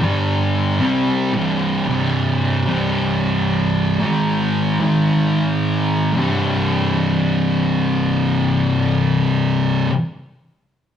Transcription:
0.01 G2 D3 G3
0.80 C3 G3 C4
1.34 C2 G2 C3
1.86 C2 G2 C3
2.66 C2 G2 C3
4.00 G#2 D#3 G#3
4.80 G#2 D#3 G#3
6.13 C2 G2
6.17 C3

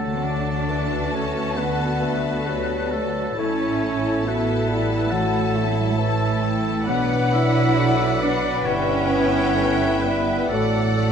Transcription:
Already playing: D2 D3 F#3 A3 F#4 A4 F#5 A5
0.23 A3 D4 D5
0.68 E3 A4 B4 D5
1.13 A3 C#4 A4 C#5
1.57 D3 B3 D4 B4 F#5
2.02 A3 A4 E5
2.46 F#3 G4 A4 D5
2.92 A3 F#4 A4
3.37 A1 A2 A3 C#4 E4 A4 C#5 E5 A5
3.83 A3
4.25 A3 B3 F#4 A4 B4 E5
4.68 G3 A3 E4
5.11 E3 F#3 A3 F#4 A4 F#5
5.55 A3 E4 E5
5.63 B3
5.72 A3
5.80 G3
5.90 A3
5.97 E3 A3 A4 C#5 A5
6.41 A3 G5
6.87 B1 B2 F#3 B3 D4 B4 D5 F#5
7.33 E4 E5
7.79 F#4 A4
8.21 B3 D4 B4 D5
8.65 G1 G2 G3 C#4 E4 C#5 E5 G5
8.69 B4
9.10 B3
9.55 A3 G4 E5
10.01 G3 B3 B4
10.49 A1 A2 F#3 A3 A4 D5
10.53 F#4 F#5
10.99 A3

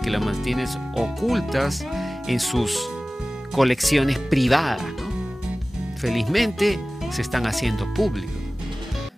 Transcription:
Already playing: C#4 F#4
0.01 F#1 C#3 E3 A3 C#4 F#4, kick, open hi-hat
0.20 F#4 A4
0.33 C#3 E3 A3 C#4 F#4, closed hi-hat
0.52 C#4 F#4, open hi-hat
0.65 C#2 C#3 E3 A3 C#4 F#4, kick, open hi-hat
0.96 C#3 E3 A3 C#4 E4 F#4, closed hi-hat
1.16 D4 F#4, open hi-hat
1.28 D2 D3 F#3 A3 C#4 E4 F#4, kick, open hi-hat
1.47 E4 G#4
1.60 D3 F#3 A3 C#4 D4 F#4, closed hi-hat
1.80 C#4 E4, open hi-hat
1.91 A1 D3 F#3 A3 C#4 F#4, kick, open hi-hat
2.24 D3 F#3 A3 C#4 F#4, closed hi-hat
2.43 D4 F#4, open hi-hat
2.56 E2 E3 G#3 B3 E4 G#4, kick, open hi-hat
2.75 G#4 B4
2.87 E3 G#3 B3 E4 G#4, closed hi-hat
3.07 open hi-hat
3.20 B1 E3 G#3 B3 E4 G#4, kick, open hi-hat
3.51 E3 G#3 B3 E4 G#4, closed hi-hat
3.71 open hi-hat
3.82 A1 C#3 E3 A3 C#4 G#4 A4 C#5, kick, open hi-hat
4.02 C#5 E5
4.15 C#3 E3 A3 C#4 G#4 A4 D5, closed hi-hat
4.34 A4 C#5, open hi-hat
4.46 E1 C#3 E3 A3 C#4 G#4 B4, kick, open hi-hat
4.66 F#4 A4
4.77 C#3 E3 A3 C#4 E4 G#4, closed hi-hat
4.98 F#4 B4, kick, open hi-hat
5.10 B1 B2 F#3 A3 D#4 F#4, kick, open hi-hat
5.42 B1 B2 F#3 A3 D#4 F#4, closed hi-hat
5.62 kick, open hi-hat
5.74 C#2 B2 F#3 A3 D#4 F#4, kick, open hi-hat
6.06 D#2 B2 F#3 A3 B3 D#4 E4 F#4, closed hi-hat
6.25 D#4 F#4, open hi-hat
6.37 E2 E3 G#3 B3 E4 G#4, kick, open hi-hat
6.57 E4 G#4
6.68 D2 E3 G#3 B3 E4 G#4, closed hi-hat
6.89 open hi-hat
7.00 C#2 E3 G#3 B3 E4 F#4 G#4, kick, open hi-hat
7.32 B1 E3 G#3 B3 E4 G#4, closed hi-hat
7.51 C#4 E4, open hi-hat
7.63 A1 C#3 E3 A3 C#4 E4 G#4 A4, kick, open hi-hat
7.95 C#3 E3 A3 C#4 G#4, closed hi-hat
8.15 open hi-hat
8.27 E1 C#3 E3 A3 C#4 G#4, kick, open hi-hat
8.59 C#3 E3 A3 C#4 G#4, snare
8.70 snare
8.81 snare
8.91 A1 C#3 E3 A3 C#4 G#4 C#5, kick, crash

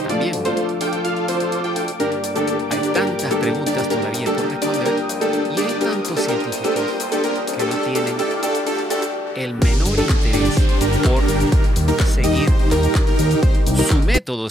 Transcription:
Already playing: C3 G3 C4 D#4 G4
0.09 F3 A3 D4 F4 A4 D5 F5 D6, closed hi-hat
0.21 closed hi-hat
0.33 D2, open hi-hat
0.44 F3 A3 D4 F4 A4 C5, closed hi-hat
0.57 closed hi-hat
0.69 closed hi-hat
0.81 D2 F4 A4 G5, open hi-hat
0.93 closed hi-hat
1.05 F4 A4 F5, closed hi-hat
1.17 closed hi-hat
1.28 D2 F4 A4 C5, open hi-hat
1.40 closed hi-hat
1.52 closed hi-hat
1.64 F4 A4 G5, closed hi-hat
1.76 D2, open hi-hat
1.88 closed hi-hat
1.99 G2 G3 A#3 D4 G4 A#4 G5, closed hi-hat, riser, shaker
2.12 closed hi-hat
2.24 G1, open hi-hat, shaker
2.34 G2 G3 A#3 D4 G4 A4, closed hi-hat, shaker
2.48 closed hi-hat, shaker
2.59 closed hi-hat
2.71 G1 D4 G4 D5, open hi-hat, shaker
2.83 closed hi-hat, shaker
2.94 G2 G3 A#3 D4 G4 A#4, closed hi-hat, shaker
3.07 closed hi-hat
3.19 G1, open hi-hat, shaker
3.29 G2 G3 A#3 D4 G4 A4, closed hi-hat, shaker
3.43 closed hi-hat, shaker
3.55 closed hi-hat
3.66 G1 D4 G4 D5, open hi-hat, shaker
3.78 closed hi-hat, shaker
3.90 G2 G3 A#3 D4 G4 A#4 G5 D#6, closed hi-hat, shaker
4.02 closed hi-hat
4.14 D#2, open hi-hat, shaker
4.25 G2 G3 A#3 D4 G4 A4, closed hi-hat, shaker
4.38 closed hi-hat, shaker
4.50 closed hi-hat
4.62 D#2 D4 G4 D5, open hi-hat, shaker
4.74 closed hi-hat, shaker
4.85 G2 G3 A#3 D4 G4 A#4, closed hi-hat, shaker
4.97 closed hi-hat
5.09 D#2, open hi-hat, shaker
5.20 G2 G3 A#3 D4 G4 A4, closed hi-hat, shaker
5.33 closed hi-hat, shaker
5.45 closed hi-hat
5.57 D#2 D4 G4 D5, open hi-hat, shaker
5.69 closed hi-hat, shaker
5.80 G2 G3 A#3 D4 G4 A#4 C5, closed hi-hat, shaker
5.93 closed hi-hat
6.05 C2, open hi-hat, shaker
6.15 G2 G3 A#3 D4 G4 A4, closed hi-hat, shaker
6.28 G2 G3 A#3 D4 G4 A#4, closed hi-hat, shaker
6.40 closed hi-hat
6.52 C2, open hi-hat, shaker
6.63 G2 G3 A#3 D4 G4 A4, closed hi-hat, shaker
6.76 G2 G3 A#3 D4 G4 A#4, closed hi-hat, shaker
6.88 closed hi-hat
7.00 C2, open hi-hat, shaker
7.11 G2 G3 A#3 D4 G4 A4, closed hi-hat, shaker
7.23 G2 G3 A#3 D4 G4 A#4, closed hi-hat, shaker
7.36 closed hi-hat
7.47 C2, open hi-hat, shaker
7.58 G2 G3 A#3 D4 G4 A4, closed hi-hat, shaker
7.71 G2 G3 A3 D4 G4 A4 D5 F5 D6, closed hi-hat, shaker
7.83 closed hi-hat
7.95 D2 G2 G3 A3 D4 G4 A4, open hi-hat, shaker
8.07 closed hi-hat, shaker
8.18 G2 G3 A3 D4 G4 A4, closed hi-hat, shaker
8.31 closed hi-hat
8.42 D2 G2 G3 A3 D4 G4 A4, open hi-hat, shaker
8.55 closed hi-hat, shaker
8.66 G2 G3 A3 D4 G4 A4, closed hi-hat, shaker
8.79 closed hi-hat
8.90 D2 G2 G3 A3 D4 G4 A4, open hi-hat, shaker
9.02 closed hi-hat, shaker
9.62 A#2 D3 G3 D4 G4 A#4, kick, closed hi-hat, crash, downlifter, shaker
9.74 closed hi-hat
9.86 G1, open hi-hat, shaker
9.97 D4 G4 A4, closed hi-hat, shaker
10.09 kick, clap, closed hi-hat, shaker
10.21 closed hi-hat
10.33 G1 D4 G4 D5, open hi-hat, shaker
10.45 closed hi-hat, shaker
10.57 D4 G4 C5, kick, closed hi-hat, shaker
10.69 closed hi-hat
10.81 G1 D4 G4 A#4, open hi-hat, shaker
10.93 closed hi-hat, shaker
11.05 kick, clap, closed hi-hat, shaker
11.16 D4 G4 A#4, closed hi-hat
11.28 G1, open hi-hat, shaker
11.40 closed hi-hat, shaker
11.52 D#3 D#4 G4 A#4, kick, closed hi-hat, shaker
11.64 closed hi-hat
11.76 D#2, open hi-hat, shaker
11.88 D#4 G4 A#4, closed hi-hat, shaker
12.00 kick, clap, closed hi-hat, shaker
12.12 closed hi-hat
12.24 D#2 D#4 G4 D#5, open hi-hat, shaker
12.36 closed hi-hat, shaker
12.47 D#4 G4 C5, kick, closed hi-hat, shaker
12.59 closed hi-hat
12.71 D#2 D#4 G4 A#4, clap, open hi-hat, shaker
12.83 closed hi-hat, shaker
12.95 kick, clap, closed hi-hat, shaker
13.07 D#4 G4 A#4, closed hi-hat
13.19 D#2, open hi-hat, shaker
13.31 closed hi-hat, shaker
13.43 C3 D#4 G4 C5, kick, closed hi-hat, shaker
13.55 closed hi-hat
13.66 C2, open hi-hat, shaker
13.78 D#4 G4 A#4, closed hi-hat, shaker
13.90 kick, clap, closed hi-hat, shaker
14.02 closed hi-hat
14.14 C2 D#4 G4 D#5, open hi-hat, shaker

